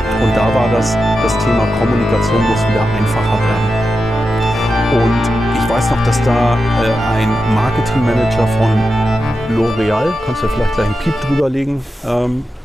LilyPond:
<<
  \new Staff \with { instrumentName = "Pipe organ" } { \time 4/4 \key a \phrygian \tempo 4 = 105 << { c''16 a''16 e''16 c''16 e'16 d'16 e'16 a''16 d''16 b''16 e''16 d''16 e'16 d'16 e'16 b''16 | c''16 a''16 e''16 c''16 e'16 d'16 e'16 a''16 c''16 a''16 e''16 c''16 e'16 d'16 e'16 a''16 | d''16 g''16 d''16 g'16 bes16 a16 g'16 g''16 d''16 g''16 d''16 g'16 bes16 a16 g'16 g''16 | d''16 f''16 a''16 d''16 a'16 g'16 a'16 f''16 cis''16 e''16 a''16 cis''16 a'16 g'16 a'16 e''16 |
r4 f''16 r2 r8. | } \\ { a,2 gis,2 | a,2 e16 r4. r16 | \tuplet 3/2 { bes,8 d'8 r8 d'8 r8 d'8 bes,8 bes8 c'8 d'8 r8 d'8 } | a,2 a,2 |
d16 a16 a'16 d''16 r16 a'16 d''16 a'16 d'16 a16 a'16 d''16 f''16 a'16 d''16 a'16 | } >> }
  \new Staff \with { instrumentName = "Pipe organ" } { \clef bass \time 4/4 \key a \phrygian a,,2 gis,,2 | a,,1 | bes,,2 bes,,2 | a,,2 a,,2 |
d,16 r2. r8. | }
>>